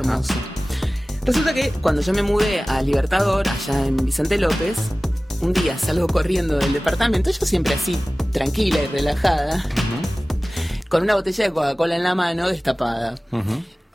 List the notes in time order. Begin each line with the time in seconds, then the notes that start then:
0.03 C2, open hi-hat
0.16 C2, closed hi-hat
0.30 C2, snare, clap, closed hi-hat
0.43 closed hi-hat
0.56 G1, open hi-hat
0.69 C2, closed hi-hat
0.83 G1, kick, closed hi-hat
0.96 closed hi-hat
1.09 G1, open hi-hat
1.22 G1, closed hi-hat
1.35 G1, snare, clap, closed hi-hat
1.48 closed hi-hat
1.61 G2, kick, open hi-hat
1.75 D2, closed hi-hat
1.88 G1, kick, closed hi-hat
2.01 snare, closed hi-hat
2.14 G1, open hi-hat
2.27 G1, closed hi-hat
2.40 G1, snare, clap, closed hi-hat
2.54 closed hi-hat
2.67 G1, open hi-hat
2.80 G1, closed hi-hat
2.93 A1, kick, closed hi-hat
3.06 closed hi-hat
3.19 A2, open hi-hat
3.33 A1, closed hi-hat
3.46 A1, snare, clap, closed hi-hat
3.59 closed hi-hat
3.72 A1, open hi-hat
3.85 A1, closed hi-hat
3.98 A1, kick, closed hi-hat
4.12 closed hi-hat
4.25 A1, open hi-hat
4.38 A1, closed hi-hat
4.51 A1, snare, clap, closed hi-hat
4.64 closed hi-hat
4.77 A2, open hi-hat
4.90 A1, closed hi-hat
5.04 A1, kick, closed hi-hat
5.17 closed hi-hat
5.30 A1, open hi-hat
5.43 A1, closed hi-hat
5.56 A1, snare, clap, closed hi-hat
5.70 closed hi-hat
5.83 A2, kick, open hi-hat
5.96 E2, closed hi-hat
6.09 A1, kick, closed hi-hat
6.22 closed hi-hat
6.35 A1, open hi-hat
6.49 A1, closed hi-hat
6.62 A1, snare, clap, closed hi-hat
6.75 closed hi-hat
6.88 A1, open hi-hat
7.01 A1, closed hi-hat
7.14 C2, kick, closed hi-hat
7.27 closed hi-hat
7.41 G1, open hi-hat
7.54 C2, closed hi-hat
7.67 C2, snare, clap, closed hi-hat
7.80 closed hi-hat
7.93 C2, open hi-hat
8.06 C2, closed hi-hat
8.20 C2, kick, closed hi-hat
8.33 closed hi-hat
8.46 C2, open hi-hat
8.59 C2, closed hi-hat
8.72 C2, snare, clap, closed hi-hat
8.85 closed hi-hat
8.98 G1, open hi-hat
9.12 C2, closed hi-hat
9.25 G1, kick, closed hi-hat
9.38 closed hi-hat
9.51 G1, open hi-hat
9.64 G1, closed hi-hat
9.77 G1, snare, clap, closed hi-hat
9.91 closed hi-hat
10.04 G2, kick, open hi-hat
10.17 D2, closed hi-hat
10.30 E1, kick, closed hi-hat
10.43 snare, closed hi-hat
10.56 E2, open hi-hat
10.70 E1, closed hi-hat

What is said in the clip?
hermoso. Resulta que cuando yo me mudé a Libertador, allá en Vicente López, un día salgo corriendo del departamento, yo siempre así, tranquila y relajada, con una botella de Coca-Cola en la mano destapada.